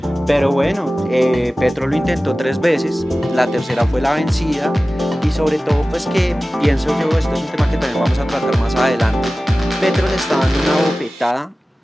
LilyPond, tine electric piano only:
\new Staff \with { instrumentName = "Tine electric piano" } { \time 4/4 \key g \dorian \tempo 4 = 127 <f c' d' e' a'>8 r16 <f c' d' e' a'>8. r16 <f a c' d' g'>8. <f a c' d' g'>16 r8 <f a c' d' g'>16 r8 | <f bes c' d' g'>8 r16 <f bes c' d' g'>8. r16 <f a c' e' g'>8. <f a c' e' g'>16 <f a c' e' g'>8 <f a c' e' g'>16 r8 | <f a c' d' e'>8 r16 <f a c' d' e'>8. r16 <f a c' d' g'>8. <f a c' d' g'>16 r8 <f a c' d' g'>16 r8 | <f bes c' d' g'>8 r16 <f bes c' d' g'>8. r16 <a c' e' g'>8. <f a c' e' g'>16 r8 <f a c' e' g'>16 r8 |
<f a c' d' e'>8 r16 <f a c' d' e'>8. r16 <f a c' d' g'>8. <f a c' d' g'>16 r8 <f a c' d' g'>16 r8 | <f bes c' d' g'>8 r16 <f bes c' d' g'>8. r16 <f a c' e' g'>8. <f a c' e' g'>16 <f a c' e' g'>16 r4 | }